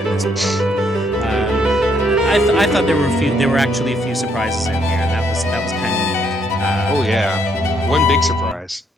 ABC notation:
X:1
M:3/4
L:1/16
Q:1/4=170
K:Bm
V:1 name="Violin"
d2 d2 d2 d2 d2 d2 | e2 e2 e2 e2 e2 e2 | ^e4 f4 =e4 | d4 d4 f g2 a |
[K:Em] b g2 f g a2 g f e2 d | ^d e2 f a4 f g2 a | b g2 f g a2 g f e2 d | e f2 g b4 z4 |]
V:2 name="Violin"
B2 B2 B2 B2 B2 B2 | B2 B2 B2 B2 B2 B2 | B4 B4 ^A4 | B4 B6 z2 |
[K:Em] e12 | ^d12 | e12- | e12 |]
V:3 name="Viola"
A2 G2 A2 B2 A2 G2 | A2 G2 A2 B2 A2 G2 | ^A2 ^G2 E2 D2 C2 ^A,2 | ^A,4 B,4 z4 |
[K:Em] B12- | B12 | B12 | G12 |]
V:4 name="Cello" clef=bass
G,,4 G,,4 G,,4 | C,,4 C,,4 C,,4 | C,,4 F,,8 | B,,8- B,,2 z2 |
[K:Em] E,,12 | F,,12 | G,,12 | E,,12 |]